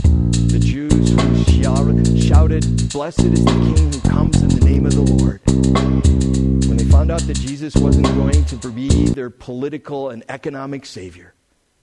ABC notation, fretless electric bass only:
X:1
M:4/4
L:1/8
Q:"Swing 16ths" 1/4=105
K:Bb
V:1 name="Fretless electric bass" clef=bass
B,,,2 z B,,,2 B,,,3- | B,,,2 z B,,,2 z F,,, F,,, | C,,2 z C,,2 C,,3- | C,,2 z C,,2 z2 B,,, |]